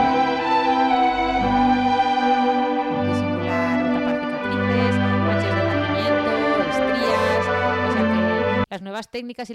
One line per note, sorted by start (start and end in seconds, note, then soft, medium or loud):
0.00 1.21 D2 soft
0.00 1.22 D3 medium
0.00 0.41 C4 soft
0.00 0.41 E4 soft
0.00 1.39 B4 medium
0.00 0.41 G5 medium
0.42 1.39 C4 soft
0.42 1.39 E4 soft
0.42 0.65 A5 medium
0.65 0.90 G5 medium
0.90 1.40 F#5 soft
1.40 2.74 G1 soft
1.40 2.75 G2 soft
1.40 1.90 B3 soft
1.40 1.90 D4 soft
1.40 2.80 B4 soft
1.40 2.93 G5 medium
1.92 3.37 B3 soft
1.92 3.37 D4 soft
2.92 4.18 G1 soft
2.92 4.20 G2 soft
2.92 3.37 D5 soft
3.40 4.35 B3 soft
3.40 4.35 D4 soft
3.40 3.90 E5 soft
3.90 4.37 D5 soft
4.36 5.48 G2 soft
4.36 5.22 B3 medium
4.36 6.98 G4 soft
4.36 4.57 B4 soft
4.36 5.23 B4 medium
4.36 8.64 D5 soft
4.59 4.81 D5 soft
4.82 5.04 G5 soft
5.04 5.26 D5 soft
5.26 5.71 E4 medium
5.26 5.48 B4 soft
5.26 5.71 E5 medium
5.49 5.70 D5 soft
5.70 6.80 D2 soft
5.70 6.58 D4 medium
5.70 6.58 D5 soft
5.70 5.92 G5 soft
5.91 6.13 D5 soft
6.13 6.36 B4 soft
6.35 6.58 D5 soft
6.56 7.03 C4 medium
6.56 7.03 C5 soft
6.56 6.79 G5 soft
6.79 7.02 D5 soft
7.01 8.15 F#2 medium
7.01 7.91 B3 medium
7.01 8.64 A4 soft
7.01 7.92 B4 medium
7.01 7.23 C5 soft
7.25 7.47 D5 soft
7.47 7.70 F#5 soft
7.68 7.92 D5 soft
7.92 8.37 A3 medium
7.92 8.36 A4 soft
7.92 8.14 C5 soft
8.12 8.36 D5 soft
8.35 8.64 G2 soft
8.35 8.64 B3 medium
8.35 8.57 B4 soft
8.35 8.64 B4 medium
8.57 8.64 D5 soft